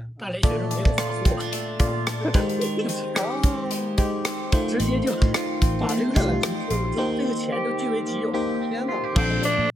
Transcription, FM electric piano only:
0, 0, Header, 1, 2, 480
1, 0, Start_track
1, 0, Key_signature, -2, "major"
1, 0, Tempo, 545455
1, 381, Time_signature, 4, 2, 24, 8
1, 8537, End_track
2, 0, Start_track
2, 0, Title_t, "FM electric piano"
2, 0, Program_c, 0, 5
2, 378, Note_on_c, 0, 46, 71
2, 381, Note_on_c, 0, 65, 63
2, 385, Note_on_c, 0, 69, 66
2, 388, Note_on_c, 0, 74, 80
2, 521, Control_c, 0, 64, 127
2, 981, Note_off_c, 0, 46, 0
2, 982, Note_off_c, 0, 65, 0
2, 984, Note_off_c, 0, 69, 0
2, 986, Note_off_c, 0, 74, 0
2, 1578, Note_on_c, 0, 46, 69
2, 1582, Note_on_c, 0, 65, 58
2, 1585, Note_on_c, 0, 69, 59
2, 1589, Note_on_c, 0, 74, 75
2, 2026, Note_off_c, 0, 46, 0
2, 2028, Note_off_c, 0, 65, 0
2, 2030, Note_off_c, 0, 69, 0
2, 2031, Note_off_c, 0, 74, 0
2, 2057, Note_on_c, 0, 56, 73
2, 2061, Note_on_c, 0, 63, 71
2, 2065, Note_on_c, 0, 67, 68
2, 2067, Note_on_c, 0, 72, 82
2, 2074, Control_c, 0, 64, 0
2, 2248, Control_c, 0, 64, 127
2, 2832, Note_off_c, 0, 56, 0
2, 2834, Note_off_c, 0, 63, 0
2, 2836, Note_off_c, 0, 67, 0
2, 2837, Note_off_c, 0, 72, 0
2, 3498, Note_on_c, 0, 56, 68
2, 3501, Note_on_c, 0, 63, 62
2, 3505, Note_on_c, 0, 67, 64
2, 3508, Note_on_c, 0, 72, 73
2, 3946, Note_off_c, 0, 56, 0
2, 3947, Note_off_c, 0, 63, 0
2, 3950, Note_off_c, 0, 67, 0
2, 3951, Note_off_c, 0, 72, 0
2, 3978, Note_on_c, 0, 57, 79
2, 3981, Note_on_c, 0, 63, 71
2, 3986, Note_on_c, 0, 65, 70
2, 3989, Note_on_c, 0, 72, 83
2, 3992, Control_c, 0, 64, 0
2, 4161, Control_c, 0, 64, 127
2, 4753, Note_off_c, 0, 57, 0
2, 4754, Note_off_c, 0, 63, 0
2, 4756, Note_off_c, 0, 65, 0
2, 4758, Note_off_c, 0, 72, 0
2, 5418, Note_on_c, 0, 57, 72
2, 5422, Note_on_c, 0, 63, 66
2, 5425, Note_on_c, 0, 65, 63
2, 5429, Note_on_c, 0, 67, 80
2, 5866, Note_off_c, 0, 57, 0
2, 5868, Note_off_c, 0, 63, 0
2, 5870, Note_off_c, 0, 65, 0
2, 5871, Note_off_c, 0, 67, 0
2, 6138, Note_on_c, 0, 58, 79
2, 6141, Note_on_c, 0, 63, 70
2, 6145, Note_on_c, 0, 67, 69
2, 6148, Note_on_c, 0, 72, 80
2, 6151, Control_c, 0, 64, 0
2, 6325, Control_c, 0, 64, 127
2, 6741, Note_off_c, 0, 58, 0
2, 6742, Note_off_c, 0, 63, 0
2, 6744, Note_off_c, 0, 67, 0
2, 6746, Note_off_c, 0, 72, 0
2, 7335, Note_on_c, 0, 58, 73
2, 7339, Note_on_c, 0, 63, 64
2, 7342, Note_on_c, 0, 67, 65
2, 7346, Note_on_c, 0, 72, 78
2, 7784, Note_off_c, 0, 58, 0
2, 7786, Note_off_c, 0, 63, 0
2, 7788, Note_off_c, 0, 67, 0
2, 7790, Note_off_c, 0, 72, 0
2, 8057, Note_on_c, 0, 53, 66
2, 8060, Note_on_c, 0, 46, 62
2, 8064, Note_on_c, 0, 62, 62
2, 8067, Note_on_c, 0, 69, 70
2, 8074, Control_c, 0, 64, 0
2, 8210, Control_c, 0, 64, 127
2, 8537, Note_off_c, 0, 46, 0
2, 8537, Note_off_c, 0, 53, 0
2, 8537, Note_off_c, 0, 62, 0
2, 8537, Note_off_c, 0, 69, 0
2, 8537, End_track
0, 0, End_of_file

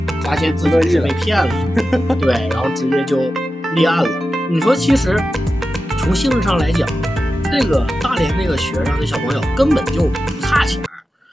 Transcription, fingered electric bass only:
0, 0, Header, 1, 2, 480
1, 0, Start_track
1, 0, Tempo, 566038
1, 316, Time_signature, 4, 2, 24, 8
1, 9210, End_track
2, 0, Start_track
2, 0, Title_t, "Fingered electric bass"
2, 0, Program_c, 0, 33
2, 0, Note_on_c, 0, 40, 84
2, 282, Note_off_c, 0, 40, 0
2, 316, Note_on_c, 0, 41, 84
2, 2202, Note_off_c, 0, 41, 0
2, 4156, Note_on_c, 0, 28, 113
2, 4431, Note_off_c, 0, 28, 0
2, 4528, Note_on_c, 0, 31, 83
2, 4883, Note_off_c, 0, 31, 0
2, 5008, Note_on_c, 0, 31, 83
2, 5185, Note_off_c, 0, 31, 0
2, 5356, Note_on_c, 0, 34, 91
2, 5533, Note_off_c, 0, 34, 0
2, 5594, Note_on_c, 0, 33, 89
2, 5772, Note_off_c, 0, 33, 0
2, 5835, Note_on_c, 0, 31, 85
2, 6013, Note_off_c, 0, 31, 0
2, 6075, Note_on_c, 0, 28, 107
2, 6351, Note_off_c, 0, 28, 0
2, 6446, Note_on_c, 0, 31, 79
2, 6802, Note_off_c, 0, 31, 0
2, 6927, Note_on_c, 0, 31, 83
2, 7007, Note_off_c, 0, 31, 0
2, 7033, Note_on_c, 0, 28, 100
2, 7310, Note_off_c, 0, 28, 0
2, 7407, Note_on_c, 0, 28, 81
2, 7585, Note_off_c, 0, 28, 0
2, 7996, Note_on_c, 0, 29, 100
2, 8271, Note_off_c, 0, 29, 0
2, 8368, Note_on_c, 0, 31, 82
2, 8723, Note_off_c, 0, 31, 0
2, 8848, Note_on_c, 0, 31, 86
2, 9026, Note_off_c, 0, 31, 0
2, 9210, End_track
0, 0, End_of_file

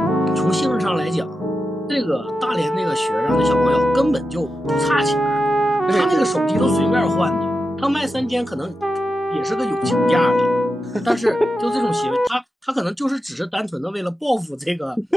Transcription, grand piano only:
0, 0, Header, 1, 2, 480
1, 0, Start_track
1, 0, Key_signature, 5, "minor"
1, 0, Tempo, 818554
1, 11, Time_signature, 4, 2, 24, 8
1, 4331, Tempo, 829876
1, 7158, End_track
2, 0, Start_track
2, 0, Title_t, "Grand piano"
2, 0, Program_c, 0, 0
2, 0, Control_c, 0, 64, 127
2, 0, Note_on_c, 0, 44, 46
2, 8, Note_on_c, 0, 51, 46
2, 18, Control_c, 0, 64, 0
2, 25, Note_on_c, 0, 54, 41
2, 38, Note_on_c, 0, 60, 40
2, 53, Note_on_c, 0, 69, 51
2, 105, Control_c, 0, 64, 127
2, 811, Note_off_c, 0, 54, 0
2, 819, Note_on_c, 0, 54, 35
2, 824, Note_off_c, 0, 69, 0
2, 824, Note_on_c, 0, 56, 34
2, 829, Note_on_c, 0, 63, 30
2, 833, Note_on_c, 0, 69, 36
2, 1916, Note_off_c, 0, 44, 0
2, 1924, Note_off_c, 0, 63, 0
2, 1925, Note_off_c, 0, 51, 0
2, 1925, Note_on_c, 0, 37, 45
2, 1925, Note_on_c, 0, 49, 43
2, 1926, Note_on_c, 0, 52, 42
2, 1926, Note_on_c, 0, 59, 43
2, 1927, Note_off_c, 0, 54, 0
2, 1929, Note_off_c, 0, 56, 0
2, 1933, Note_off_c, 0, 69, 0
2, 1933, Control_c, 0, 64, 0
2, 1933, Note_on_c, 0, 63, 49
2, 1940, Note_off_c, 0, 60, 0
2, 2051, Control_c, 0, 64, 127
2, 2715, Note_off_c, 0, 49, 0
2, 2723, Note_on_c, 0, 49, 36
2, 2733, Note_on_c, 0, 51, 34
2, 2738, Note_on_c, 0, 56, 34
2, 2744, Note_on_c, 0, 61, 40
2, 3840, Note_off_c, 0, 49, 0
2, 3840, Note_on_c, 0, 42, 48
2, 3847, Note_off_c, 0, 37, 0
2, 3847, Note_off_c, 0, 51, 0
2, 3848, Note_off_c, 0, 52, 0
2, 3848, Note_off_c, 0, 59, 0
2, 3849, Note_on_c, 0, 49, 39
2, 3850, Note_off_c, 0, 56, 0
2, 3851, Note_off_c, 0, 63, 0
2, 3853, Note_off_c, 0, 61, 0
2, 3855, Control_c, 0, 64, 0
2, 3857, Note_on_c, 0, 55, 42
2, 3862, Note_on_c, 0, 58, 39
2, 3869, Note_on_c, 0, 64, 49
2, 3951, Control_c, 0, 64, 127
2, 5742, Note_on_c, 0, 47, 42
2, 5758, Note_on_c, 0, 54, 36
2, 5769, Note_off_c, 0, 42, 0
2, 5774, Note_off_c, 0, 49, 0
2, 5774, Note_on_c, 0, 46, 38
2, 5777, Note_off_c, 0, 55, 0
2, 5780, Note_off_c, 0, 58, 0
2, 5780, Control_c, 0, 64, 0
2, 5784, Note_off_c, 0, 64, 0
2, 5788, Note_on_c, 0, 61, 41
2, 5804, Note_on_c, 0, 63, 47
2, 5873, Control_c, 0, 64, 127
2, 7158, Note_off_c, 0, 46, 0
2, 7158, Note_off_c, 0, 47, 0
2, 7158, Note_off_c, 0, 54, 0
2, 7158, Note_off_c, 0, 61, 0
2, 7158, Note_off_c, 0, 63, 0
2, 7158, End_track
0, 0, End_of_file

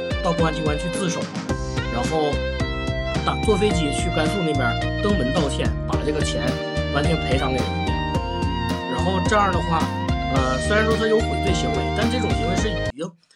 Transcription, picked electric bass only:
0, 0, Header, 1, 2, 480
1, 0, Start_track
1, 0, Tempo, 554529
1, 1291, Time_signature, 4, 2, 24, 8
1, 11169, End_track
2, 0, Start_track
2, 0, Title_t, "Picked electric bass"
2, 0, Program_c, 0, 34
2, 1293, Note_on_c, 0, 36, 78
2, 1489, Note_off_c, 0, 36, 0
2, 1528, Note_on_c, 0, 36, 88
2, 1825, Note_off_c, 0, 36, 0
2, 2011, Note_on_c, 0, 36, 84
2, 2208, Note_off_c, 0, 36, 0
2, 2251, Note_on_c, 0, 36, 83
2, 2448, Note_off_c, 0, 36, 0
2, 2490, Note_on_c, 0, 36, 79
2, 2688, Note_off_c, 0, 36, 0
2, 2733, Note_on_c, 0, 38, 90
2, 2929, Note_off_c, 0, 38, 0
2, 2970, Note_on_c, 0, 32, 75
2, 3168, Note_off_c, 0, 32, 0
2, 3211, Note_on_c, 0, 34, 88
2, 3408, Note_off_c, 0, 34, 0
2, 3450, Note_on_c, 0, 34, 95
2, 3746, Note_off_c, 0, 34, 0
2, 3937, Note_on_c, 0, 34, 87
2, 4132, Note_off_c, 0, 34, 0
2, 4175, Note_on_c, 0, 34, 93
2, 4370, Note_off_c, 0, 34, 0
2, 4412, Note_on_c, 0, 34, 95
2, 4609, Note_off_c, 0, 34, 0
2, 4658, Note_on_c, 0, 36, 81
2, 4852, Note_off_c, 0, 36, 0
2, 4890, Note_on_c, 0, 38, 79
2, 5088, Note_off_c, 0, 38, 0
2, 5133, Note_on_c, 0, 39, 86
2, 5329, Note_off_c, 0, 39, 0
2, 5368, Note_on_c, 0, 39, 89
2, 5665, Note_off_c, 0, 39, 0
2, 5855, Note_on_c, 0, 39, 93
2, 6051, Note_off_c, 0, 39, 0
2, 6093, Note_on_c, 0, 39, 97
2, 6290, Note_off_c, 0, 39, 0
2, 6333, Note_on_c, 0, 39, 93
2, 6529, Note_off_c, 0, 39, 0
2, 6574, Note_on_c, 0, 41, 75
2, 6770, Note_off_c, 0, 41, 0
2, 6814, Note_on_c, 0, 39, 80
2, 7010, Note_off_c, 0, 39, 0
2, 7052, Note_on_c, 0, 41, 90
2, 7249, Note_off_c, 0, 41, 0
2, 7291, Note_on_c, 0, 41, 92
2, 7587, Note_off_c, 0, 41, 0
2, 7775, Note_on_c, 0, 41, 96
2, 7970, Note_off_c, 0, 41, 0
2, 8013, Note_on_c, 0, 41, 90
2, 8209, Note_off_c, 0, 41, 0
2, 8252, Note_on_c, 0, 41, 91
2, 8449, Note_off_c, 0, 41, 0
2, 8495, Note_on_c, 0, 43, 79
2, 8690, Note_off_c, 0, 43, 0
2, 8730, Note_on_c, 0, 38, 83
2, 8928, Note_off_c, 0, 38, 0
2, 8970, Note_on_c, 0, 39, 103
2, 9167, Note_off_c, 0, 39, 0
2, 9216, Note_on_c, 0, 39, 95
2, 9509, Note_off_c, 0, 39, 0
2, 9694, Note_on_c, 0, 39, 94
2, 9890, Note_off_c, 0, 39, 0
2, 9929, Note_on_c, 0, 39, 105
2, 10126, Note_off_c, 0, 39, 0
2, 10169, Note_on_c, 0, 39, 96
2, 10366, Note_off_c, 0, 39, 0
2, 10413, Note_on_c, 0, 41, 86
2, 10608, Note_off_c, 0, 41, 0
2, 10649, Note_on_c, 0, 31, 87
2, 10846, Note_off_c, 0, 31, 0
2, 10888, Note_on_c, 0, 32, 102
2, 11085, Note_off_c, 0, 32, 0
2, 11129, Note_on_c, 0, 32, 97
2, 11169, Note_off_c, 0, 32, 0
2, 11169, End_track
0, 0, End_of_file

